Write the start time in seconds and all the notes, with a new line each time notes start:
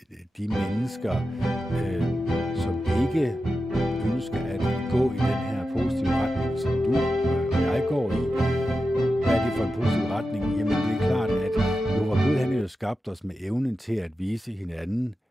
0.51 E1 E2 G3 B3 B4 G5
1.11 E1 E2 G3 G4 F#5
1.41 E1 E2 G3 B4 G5
1.70 E1 E2 G3 E4 B4 G5
1.99 E1 E2 G3 G4 F#5
2.28 E1 E2 G3 B4 G5
2.57 E1 E2 G3 B4 G5
2.86 E1 E2 G3 F#4 B4 G5
3.45 E1 E2 G3 E4 G4 F#5
3.73 E1 E2 G3 B4 G5
4.03 E1 E2 G3 E4 B4 G5
4.33 E1 E2 G3 G4 F#5
4.61 E1 E2 G3 B3 B4 G5
4.90 E1 E2 G3 B4 G5
5.19 E1 E2 C4 E5 G5
5.77 E1 E2 C4 C5 E5
6.06 E1 E2 C4 E5 G5
6.36 E1 E2 C4 G4 E5 G5
6.66 E1 E2 C4 C5 E5
6.94 E1 E2 C4 E5 G5
7.23 E1 E2 C4 E5 G5
7.53 E1 E2 C4 A4 E5 G5
8.09 E1 E2 C4 G4 C5 E5
8.37 E1 E2 C4 E5 G5
8.66 E1 E2 C4 G4 E5 G5
8.95 E1 E2 C4 C5 E5
9.24 E1 E2 C4 E4 E5
9.29 G5
9.54 E1 E2 C4 E4 E5 G5
9.82 F#1 F#2 A3 D4 D5 F#5
10.40 F#1 F#2 A3 A4 D5
10.69 F#1 F#2 A3 D5 F#5
10.99 F#1 F#2 A3 A4 D5 F#5
11.27 F#1 F#2 A3 A4 D5
11.57 F#1 F#2 A3 D5 F#5
11.85 F#1 F#2 A3 D5 F#5
12.14 F#1 F#2 A3 F#4 D5 F#5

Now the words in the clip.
de mennesker, øh, som ikke ønsker at gå i den her positive retning, som du øh, og jeg går i. Hvad er det for en positiv retning? Jamen det er klart, at Jehova Gud han har jo skabt os med evnen til at vise hinanden